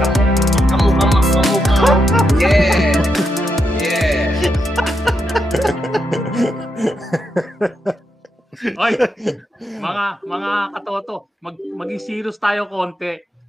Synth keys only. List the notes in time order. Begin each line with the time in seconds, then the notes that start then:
Already playing: C4 G4 C5 E5
0.15 G4
0.58 C4
1.01 C5
1.23 E5
1.44 C4
1.65 G4
1.87 G4
2.30 D4
2.72 D5
2.94 E5
3.15 D4
3.37 F4
3.58 F4
4.01 D4
4.44 D5
4.65 E5
4.86 D4
5.08 F4
5.29 F4
5.72 C4
6.16 C5
6.37 E5
6.58 C4
6.80 G4
7.01 G4
7.44 C4
7.87 C5
8.08 E5
8.29 C4
8.51 G4
8.72 G4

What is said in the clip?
Kamu, magkamukha, magkamukha. Yeah. Yeah. Oy, mga mga katoto, mag maging serious tayo konti.